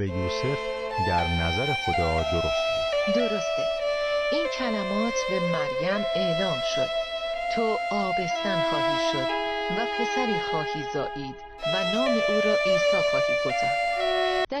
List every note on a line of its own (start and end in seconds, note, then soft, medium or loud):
0.12 0.89 A3 soft
0.12 0.89 C5 soft
0.93 1.19 A5 soft
1.18 1.93 G5 soft
1.93 2.18 F5 soft
2.19 2.93 E5 medium
2.92 3.19 D5 medium
3.19 3.83 E5 soft
3.83 4.41 D5 soft
4.45 5.95 C5 soft
5.95 7.37 E5 medium
7.37 8.32 F5 soft
8.35 9.26 E4 soft
8.35 9.30 E5 medium
9.29 11.15 G#4 medium
11.61 12.05 E5 medium
12.06 13.50 D5 medium
13.50 14.00 F5 medium
14.00 14.45 F#4 medium
14.00 14.45 E5 medium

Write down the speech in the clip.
یوسف در نظر خدا درست بود. درسته. این کلمات به مریم اعلام شد. تو آبستن خواهی شد و پسری خواهی زایید و نام او را عیسی خواهی گذارد. در